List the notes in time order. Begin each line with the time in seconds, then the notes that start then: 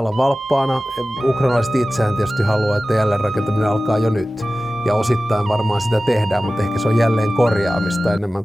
0.12 C6
1.16 C2
1.21 D#6
1.49 F6
1.57 D#6
1.88 D6
1.95 D#6
2.30 F6
2.84 D#6
3.34 G3 C4 D#4
3.38 D#6
4.39 A#2 D6
5.46 A#5
6.43 G3 A#3 D4
6.48 D6
7.46 F2 F6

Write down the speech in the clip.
olla valppaana. Ukrainalaiset itseään tietysti haluaa, että jälleenrakentaminen alkaa jo nyt. Ja osittain varmaan sitä tehdään, mutta ehkä se on jälleen korjaamista enemmän